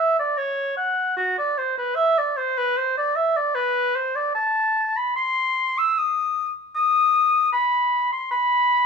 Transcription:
Already playing: E5
0.19 D5
0.38 C#5
0.77 F#5
1.17 F#4
1.38 D5
1.58 C5
1.78 B4
1.95 E5
2.18 D5
2.37 C5
2.58 B4
2.77 C5
2.97 D5
3.16 E5
3.36 D5
3.55 B4
3.96 C5
4.16 D5
4.35 A5
4.97 B5
5.16 C6
5.78 E6
5.98 D#6
6.75 D#6
7.52 B5
8.12 C6
8.31 B5

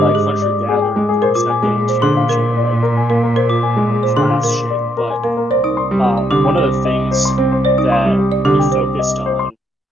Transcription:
Already playing: G#2
0.02 D#5
0.15 G#4
0.42 D5
0.69 G#4
0.82 G5
0.96 G#3
1.09 G#4
1.22 A#2 A#4 C5
1.35 F4 D6
1.50 G#5
1.63 G#3
1.77 G#4
1.89 C5
2.02 D3 G#4 C6
2.17 F5
2.29 A#4
2.57 D5
2.83 A#4
2.97 G#5
3.10 A#3 A#4
3.23 A#4
3.36 A#4 C5
3.49 F4 D6
3.63 G#5
3.77 G#3
3.90 G#4
4.03 C5
4.16 D3 G#4 C6
4.30 F5
4.43 A#4
4.70 D5
4.97 A#4
5.10 G#5
5.24 A#3 A#4
5.37 A#4
5.50 C2 C5 D5
5.64 D#4 D#6
5.77 C6
5.91 G3
6.05 G4
6.18 D5
6.31 D3 G4 D6
6.45 G5
6.58 C5
6.85 D#5
7.11 C5
7.25 C6
7.38 C4 C5
7.52 C5
7.65 C5 D5
7.78 D#4 D#6
7.92 C6
8.05 G3
8.19 G4
8.32 D5
8.45 D3 G4 D6
8.59 G5
8.72 C5
8.99 D#5
9.26 C5
9.39 C6

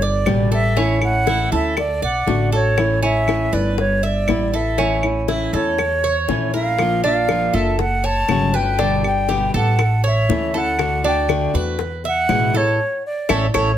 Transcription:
Already playing: G1
0.01 D5, high bongo
0.26 A1 B2 D3 G3 B3 G4, high bongo, low bongo, claves
0.51 G3 B3 G4 A4 E5, high bongo
0.76 E3 A3 C#4 E4, high bongo
1.01 A3 C#4 E4 F#5, high bongo, claves
1.27 E3 A3 C#4 E4, high bongo
1.52 D2 A3 C#4 E4 A4 E5
1.77 D5, muted nylon-string guitar stroke, high bongo, claves
2.02 B1 D5 F#5, high bongo
2.27 A1 D3 A3 D4 F#4, high bongo, low bongo
2.52 A3 D4 F#4 A4 C#5, high bongo
2.77 E3 A3 C#4 E4, high bongo, claves
3.02 A3 C#4 E4 E5, high bongo
3.27 E3 A3 C#4 E4, high bongo, claves
3.52 G1 A3 C#4 E4 B4 D5
3.78 C#5, muted nylon-string guitar stroke, high bongo
4.03 D5 E5, high bongo
4.27 A1 G3 B3 E4, high bongo, low bongo, claves
4.53 B3 E4 A4 E5, high bongo
4.78 E3 A3 C#4 E4, high bongo
5.03 A3 C#4 E4, high bongo, claves
5.28 E3 A3 C#4 E4 E5, high bongo
5.53 E2 A3 C#4 E4 A4 C#5
5.78 muted nylon-string guitar stroke, high bongo, claves
6.04 C#5, high bongo
6.28 A#1 E3 A3 C#4 E4, high bongo, low bongo
6.54 A3 C#4 E4 A#4 F5, high bongo
6.79 F3 A#3 D4 F4, high bongo, claves
7.04 A#3 D4 F4 F5, high bongo
7.29 F3 A#3 D4 F4, high bongo, claves
7.54 F#1 A#3 D4 F4 A4 E5
7.79 F#5, muted nylon-string guitar stroke, high bongo
8.04 C#5 A5, high bongo
8.29 G1 C#3 F#3 A3 C#4 F#4, high bongo, low bongo, claves
8.54 A3 F#4 B4 G5, high bongo
8.78 B2 D3 G3 B3 D4 G4, high bongo
9.04 G3 B3 G4 G5, high bongo, claves
9.29 B2 D3 G3 B3 G4, high bongo
9.54 A1 G3 B3 G4 A4 F#5
9.79 muted nylon-string guitar stroke, high bongo, claves
10.04 C#5 E5, high bongo
10.29 D2 E3 A3 C#4 E4, high bongo, low bongo
10.54 A3 C#4 E4 A4 F#5, high bongo
10.79 D3 A3 D4 F#4, high bongo, claves
11.04 A3 D4 F#4 G5, high bongo
11.28 D3 A3 D4 F#4, high bongo, claves
11.54 E2 A3 D4 F#4 B4
11.79 muted nylon-string guitar stroke, high bongo
12.04 E5 F#5, high bongo
12.29 A1 B2 E3 G#3 B3 E4, high bongo, low bongo, claves
12.54 G#3 B3 E4 A4 C#5, high bongo
13.06 D5
13.29 A1 E3 A3 C#4 E4 A4 C#5, high bongo, claves
13.54 A1 E3 A3 C#4 E4 A4 C#5, high bongo, claves

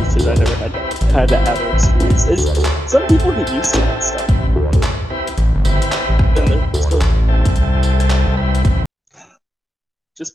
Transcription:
Already playing: A1 C4 E4 G4 B4
0.19 D2, tambourine
0.36 kick, closed hi-hat
0.46 clap, closed hi-hat
0.74 C4 E4 G4 B4
0.91 closed hi-hat
0.96 closed hi-hat
1.01 A1, closed hi-hat
1.10 closed hi-hat
1.18 G1
1.28 G1 C4 E4 G4 B4, tambourine
1.46 closed hi-hat
1.56 closed hi-hat
1.73 A1
1.83 C4 E4 G4 B4, kick, cross-stick
2.00 A1, closed hi-hat
2.10 C4 E4 G4 B4, kick, closed hi-hat
2.38 D2, tambourine
2.46 tambourine
2.55 closed hi-hat, tambourine
2.60 tambourine
2.65 clap, closed hi-hat
2.92 C4 E4 G4 A4
3.09 kick, closed hi-hat
3.20 closed hi-hat
3.47 tambourine
3.64 cross-stick, closed hi-hat
3.74 A1, clap
4.18 closed hi-hat
4.28 A1 C4 E4 G4 B4, kick, closed hi-hat
4.56 D2
4.73 kick, closed hi-hat
4.83 clap, closed hi-hat
5.10 C4 E4 G4 B4
5.27 closed hi-hat
5.38 A1, closed hi-hat
5.55 G1
5.65 G1 C4 E4 G4 B4, tambourine
5.82 closed hi-hat
5.92 clap, closed hi-hat
6.09 A1
6.19 C4 E4 G4 B4, kick, cross-stick
6.36 A1, closed hi-hat
6.46 C4 E4 G4 B4, kick, closed hi-hat
6.74 D2, tambourine
6.91 closed hi-hat
7.01 A1, clap, closed hi-hat
7.28 C4 E4 G4 A4
7.45 C2, kick, closed hi-hat
7.56 closed hi-hat
7.83 tambourine
8.00 cross-stick, closed hi-hat
8.10 clap, closed hi-hat
8.27 C2
8.37 C4 E4 G4 B4
8.55 closed hi-hat
8.65 A1 C4 E4 G4 B4, kick, closed hi-hat

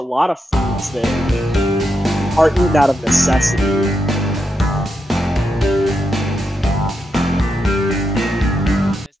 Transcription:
0.53 G1 G2, kick, closed hi-hat
0.78 muted picked electric bass stroke, muted clean electric guitar stroke, closed hi-hat
1.03 F1 F2, snare, closed hi-hat
1.29 A#1 A#2, kick, closed hi-hat
1.54 G2 G3, kick, closed hi-hat
1.80 G1 G2, closed hi-hat
2.05 snare, closed hi-hat
2.31 G1 G2, closed hi-hat
2.56 G1 G2, kick, closed hi-hat
2.81 muted clean electric guitar stroke, muted picked electric bass stroke, closed hi-hat
3.07 F1 F2, snare, closed hi-hat
3.33 A#1 A#2, kick, closed hi-hat
3.58 G2 G3, kick, closed hi-hat
3.83 G1 G2, closed hi-hat
4.09 snare, closed hi-hat
4.34 G1 G2, closed hi-hat
4.60 G1 G2, kick, closed hi-hat
4.86 muted clean electric guitar stroke, muted picked electric bass stroke, closed hi-hat
5.10 F1 F2, snare, closed hi-hat
5.36 A#1 A#2, kick, closed hi-hat
5.61 G2 G3, kick, closed hi-hat
5.86 G1 G2, closed hi-hat
6.13 snare, closed hi-hat
6.38 G1 G2, closed hi-hat
6.63 G1 G2, kick, closed hi-hat
6.89 muted clean electric guitar stroke, muted picked electric bass stroke, closed hi-hat
7.14 F1 F2, snare, closed hi-hat
7.40 A#1 A#2, kick, closed hi-hat
7.65 G2 G3, kick, closed hi-hat
7.90 G1 G2, closed hi-hat
8.15 A#1 A#2, snare, closed hi-hat
8.41 G1 G2, kick, closed hi-hat
8.66 G1 G2, kick, closed hi-hat
8.92 muted picked electric bass stroke, muted clean electric guitar stroke, closed hi-hat

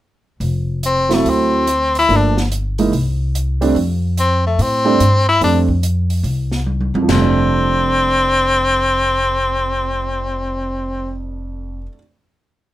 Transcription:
0.40 F1, open hi-hat
0.83 C4, closed hi-hat
1.09 F#3 A3 C4 E4, snare, open hi-hat
1.14 A3
1.25 D2, open hi-hat
1.30 C4
1.67 closed hi-hat
1.95 E4, open hi-hat
2.09 G1 F3 A3 A#3 D4, open hi-hat
2.16 D4
2.37 snare
2.52 closed hi-hat
2.78 E3 G#3 A#3 D#4, open hi-hat
2.92 C2, open hi-hat
3.35 closed hi-hat
3.61 G3 A3 C4 D4, open hi-hat
3.75 F2, open hi-hat
4.17 C4, closed hi-hat
4.46 A3
4.59 A2 C4, open hi-hat
4.85 G3 A3 C4 D4
5.00 G2, closed hi-hat
5.29 E4
5.41 F2 G3 A3 C4 D4, open hi-hat
5.69 kick
5.83 closed hi-hat
6.10 open hi-hat
6.23 C2, open hi-hat
6.51 snare
6.66 high tom
6.81 high tom
6.94 E2 F2, high tom
7.03 F3
7.08 F1 G3 C4, snare, floor tom, china
7.15 A3
7.21 D4

